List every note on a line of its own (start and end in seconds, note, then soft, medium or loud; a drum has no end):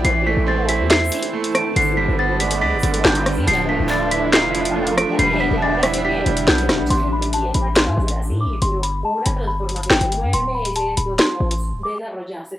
0.05 0.35 A1 loud
0.05 1.10 E3 medium
0.05 1.74 E4 medium
0.05 1.74 C5 medium
0.05 1.74 A5 medium
0.05 0.21 C7 loud
0.05 closed hi-hat medium
0.26 1.32 A3 medium
0.26 0.43 B6 medium
0.37 0.81 A1 loud
0.47 1.54 C4 loud
0.47 0.64 A6 medium
0.69 1.76 E4 medium
0.69 0.85 B6 medium
0.69 closed hi-hat loud
0.80 1.10 E2 loud
0.90 1.76 E5 medium
0.90 1.51 C7 medium
0.90 snare loud
0.90 clap medium
0.90 closed hi-hat medium
1.12 1.76 E3 medium
1.12 closed hi-hat medium
1.23 closed hi-hat medium
1.33 1.76 A3 medium
1.44 closed hi-hat medium
1.55 1.71 D7 medium
1.55 cross-stick medium
1.55 closed hi-hat medium
1.76 2.07 G1 loud
1.76 2.83 D3 loud
1.76 5.16 D4 medium
1.76 3.46 B4 medium
1.76 3.46 G5 medium
1.76 1.93 C7 loud
1.76 closed hi-hat medium
1.97 3.03 G3 medium
1.97 2.14 B6 medium
2.08 2.63 G1 loud
2.19 3.26 B3 medium
2.19 2.35 A6 medium
2.40 3.48 D4 medium
2.40 2.56 B6 medium
2.40 closed hi-hat medium
2.51 closed hi-hat medium
2.61 2.74 D2 loud
2.61 3.47 D5 loud
2.61 3.02 B6 medium
2.73 2.83 G1 loud
2.83 3.04 G1 loud
2.83 3.48 D3 medium
2.83 closed hi-hat medium
2.94 closed hi-hat medium
3.04 3.38 G1 loud
3.04 3.47 G3 medium
3.04 3.45 G6 medium
3.04 snare loud
3.04 clap medium
3.15 closed hi-hat medium
3.26 cross-stick medium
3.26 closed hi-hat medium
3.37 3.47 G2 loud
3.47 3.78 D1 loud
3.47 4.53 F3 loud
3.47 5.17 F3 medium
3.47 6.87 E5 medium
3.47 3.64 C7 loud
3.47 closed hi-hat medium
3.69 4.74 A3 medium
3.69 3.85 B6 medium
3.80 4.45 D1 loud
3.90 4.97 D4 medium
3.90 4.07 A6 medium
4.11 5.19 E4 medium
4.11 4.28 B6 medium
4.11 closed hi-hat medium
4.33 5.19 F4 loud
4.33 4.94 C7 medium
4.33 snare loud
4.33 clap medium
4.33 closed hi-hat medium
4.44 5.05 F1 loud
4.55 5.19 F3 medium
4.55 closed hi-hat medium
4.65 closed hi-hat medium
4.76 5.19 A3 medium
4.87 closed hi-hat medium
4.98 5.14 D7 medium
4.98 cross-stick loud
4.98 closed hi-hat medium
5.19 5.50 E1 loud
5.19 6.26 G3 loud
5.19 6.89 D4 medium
5.19 6.89 G4 medium
5.19 5.35 C7 loud
5.19 closed hi-hat medium
5.40 6.47 B3 medium
5.40 5.57 B6 medium
5.51 6.23 E1 loud
5.62 6.69 D4 medium
5.62 5.78 A6 medium
5.83 6.90 E4 medium
5.83 5.99 B6 medium
5.83 cross-stick loud
5.83 closed hi-hat medium
5.94 closed hi-hat medium
6.05 6.90 G4 loud
6.05 6.45 B6 medium
6.26 6.47 E1 loud
6.26 6.91 G3 medium
6.26 closed hi-hat medium
6.37 closed hi-hat medium
6.47 6.70 B1 loud
6.47 6.91 B3 medium
6.47 6.88 G6 medium
6.47 snare loud
6.47 clap medium
6.58 closed hi-hat medium
6.69 6.81 D1 loud
6.69 cross-stick medium
6.69 snare medium
6.69 closed hi-hat medium
6.80 6.90 B1 loud
6.90 7.52 A1 loud
6.90 7.07 C6 loud
6.90 closed hi-hat medium
7.13 7.29 B5 medium
7.22 closed hi-hat medium
7.33 7.50 A5 medium
7.33 closed hi-hat medium
7.54 7.88 A1 loud
7.54 7.71 B5 medium
7.54 closed hi-hat medium
7.76 8.37 C6 medium
7.76 snare loud
7.76 clap medium
7.76 closed hi-hat medium
7.87 7.97 A2 loud
7.97 8.31 A1 loud
8.08 closed hi-hat medium
8.30 8.47 A2 loud
8.40 8.57 D6 medium
8.46 8.61 A1 loud
8.62 9.03 G1 loud
8.62 8.78 C6 loud
8.62 closed hi-hat medium
8.83 8.99 B5 medium
8.83 closed hi-hat medium
9.05 9.21 A5 medium
9.26 9.88 G1 loud
9.26 9.42 B5 medium
9.26 closed hi-hat medium
9.47 9.88 B5 medium
9.69 closed hi-hat medium
9.76 closed hi-hat medium
9.83 closed hi-hat medium
9.90 10.01 G1 loud
9.90 10.31 G5 medium
9.90 snare loud
9.90 clap medium
10.01 10.24 G1 loud
10.01 closed hi-hat medium
10.12 closed hi-hat medium
10.22 10.33 G2 loud
10.33 10.95 D1 loud
10.33 10.50 C6 loud
10.33 closed hi-hat medium
10.55 10.71 B5 medium
10.65 closed hi-hat medium
10.76 10.92 A5 medium
10.76 closed hi-hat medium
10.97 11.18 D1 loud
10.97 11.14 B5 medium
10.97 closed hi-hat medium
11.19 11.79 C6 medium
11.19 snare loud
11.19 clap medium
11.19 closed hi-hat medium
11.40 11.74 A1 loud
11.51 closed hi-hat medium
11.72 11.83 C1 loud
11.83 11.98 D6 medium